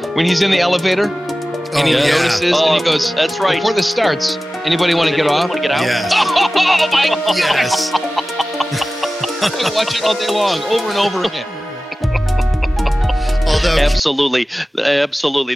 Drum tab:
HH |x-xxx-xxx-xxx-xx|x-xxx-xxx-xxx-xx|x-xxx-xxx-xxx-xx|x-xxx-xxx-xxx-xx|
SD |----------------|----------------|------------r---|------------r---|
T2 |----------------|----------------|----------------|----------------|
BD |----------------|----------------|----------------|----------------|

HH |x-xxx-xxx-xxx-xx|x-xxx-xx--------|x-xxx-xxx-xxx-xx|
SD |------------r---|----------------|------------r---|
T2 |----------------|----------------|------o---------|
BD |----------------|----------------|o---o---o---o---|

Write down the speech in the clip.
When he's in the elevator and Oh, he yeah. notices Oh, and he goes, that's right. Before this starts, anybody want to get Anybody off? Want to get out? Yes. Oh my god! yes. I can watch it all day long, over and over again. Although Absolutely, absolutely.